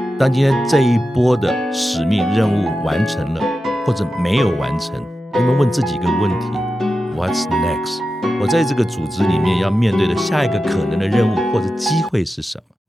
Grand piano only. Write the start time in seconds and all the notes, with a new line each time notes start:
Already playing: G#5
0.25 G#5
0.50 A#5
0.73 G#5
1.47 F#5
1.95 E5
2.18 F#5
2.66 G#5
3.40 A5
3.64 B5
4.12 B5
4.37 C#6
4.61 B5
5.33 A#5
5.83 G#5
6.06 A#5
6.55 F#5
7.28 G#5
7.51 A#5
8.00 A#5
8.23 C#6
8.48 G#5
9.20 A5
9.44 B5
9.92 B5
10.17 C#6
10.41 E5
11.12 F#5
11.37 G#5
11.86 G#5